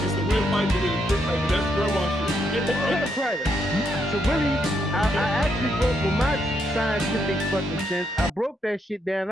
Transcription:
0.00 0.28 G1 medium
0.00 0.23 G2 medium
0.00 0.28 A#4 medium
0.30 0.67 G1 medium
0.30 0.69 G2 medium
0.30 0.69 G3 loud
0.30 0.72 A#4 medium
0.30 kick loud
0.30 ride medium
0.69 1.07 A#1 medium
0.69 1.08 A#2 loud
0.69 1.08 A#3 loud
0.69 1.10 C5 medium
0.69 kick loud
0.69 ride medium
1.09 1.46 D#2 medium
1.09 1.47 D#3 medium
1.09 1.48 D#4 loud
1.09 2.32 D5 medium
1.09 kick loud
1.09 ride loud
1.49 2.24 D2 medium
1.49 2.26 D3 medium
1.49 2.27 D4 loud
1.49 kick loud
1.49 ride medium
1.88 ride medium
2.28 3.03 G1 medium
2.28 3.05 G2 loud
2.28 3.06 G3 loud
2.28 2.68 G5 loud
2.28 snare loud
2.28 ride loud
2.67 3.06 A5 medium
2.67 ride medium
3.06 3.87 A#5 loud
3.06 muted distorted electric guitar stroke medium
3.06 muted overdriven electric guitar stroke medium
3.06 muted picked electric bass stroke soft
3.06 ride medium
3.45 4.21 G1 loud
3.45 4.23 G2 loud
3.45 4.23 G3 loud
3.45 kick loud
3.45 crash medium
3.85 4.23 F5 medium
3.85 ride medium
4.24 4.61 D2 medium
4.24 4.63 D3 loud
4.24 4.63 D4 medium
4.24 4.65 F5 medium
4.24 kick loud
4.24 ride medium
4.64 5.00 G1 medium
4.64 4.96 G2 medium
4.64 5.03 D5 medium
4.64 snare loud
4.64 ride medium
5.03 5.40 G1 medium
5.03 5.41 G2 medium
5.03 5.42 G3 loud
5.03 5.42 D5 medium
5.03 kick loud
5.03 ride medium
5.42 5.80 A#1 loud
5.42 5.81 A#2 medium
5.42 5.81 A#3 loud
5.42 5.83 D#5 medium
5.42 kick loud
5.42 ride medium
5.81 6.19 D#2 medium
5.81 6.20 D#3 medium
5.81 6.20 D#4 loud
5.81 6.96 F5 loud
5.81 kick loud
5.81 ride medium
6.20 6.96 D2 medium
6.20 6.99 D3 medium
6.20 6.99 D4 medium
6.20 kick loud
6.20 ride medium
6.60 ride medium
7.00 7.75 G1 medium
7.00 7.78 G2 medium
7.00 7.78 G3 loud
7.00 7.41 G5 loud
7.00 snare loud
7.00 ride medium
7.40 7.51 A5 medium
7.40 ride medium
7.79 8.30 A#5 loud
7.79 muted overdriven electric guitar stroke medium
7.79 muted distorted electric guitar stroke medium
7.79 muted picked electric bass stroke soft
7.79 ride medium
8.18 8.30 G1 medium
8.18 8.30 G2 medium
8.18 8.30 G3 loud
8.18 kick loud
8.18 crash medium

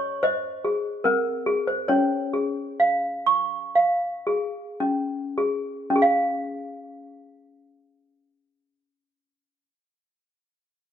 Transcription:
0.00 0.23 C#4 medium
0.00 0.23 G#4 medium
0.00 0.20 C#5 medium
0.00 0.23 C#6 medium
0.23 1.01 C5 medium
0.23 1.90 D#5 medium
0.65 1.45 G#4 medium
1.04 1.90 C4 medium
1.04 1.70 A#4 medium
1.46 1.90 G#4 medium
1.67 1.90 C5 medium
1.88 3.75 C#4 medium
1.88 4.76 C#5 medium
2.33 4.25 G#4 medium
2.80 3.74 F5 medium
3.27 5.37 C#6 medium
3.75 5.96 F5 medium
4.27 5.36 G#4 medium
4.80 5.89 C#4 medium
5.38 5.95 G#4 medium
5.90 9.11 C#4 medium
5.96 9.16 G#4 medium
6.02 9.23 F5 medium

